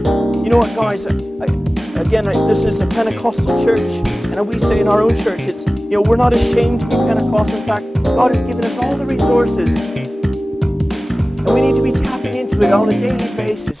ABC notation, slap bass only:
X:1
M:4/4
L:1/16
Q:"Swing 16ths" 1/4=105
K:Cm
V:1 name="Slap bass" clef=bass
C,,3 E,, z C, z C,, z2 G,,,2 z B,,, ^F,,, G,,, | A,,,3 B,,, z A,, z A,,, B,,, z F,,2 B,, B,,, z =B,,, | C,,3 E,, z C, z C,, z2 G,,,2 z B,,, ^F,,, G,,, | A,,,3 B,,, z A,, z A,,, B,,, z F,,2 z D,, B,,, =B,,, |
C,,3 E,, z C, z C,, z2 G,,,2 z B,,, ^F,,, G,,, | A,,,3 B,,, z A,, z C,, B,, z B,, B,,, z B,, z =B,,, |]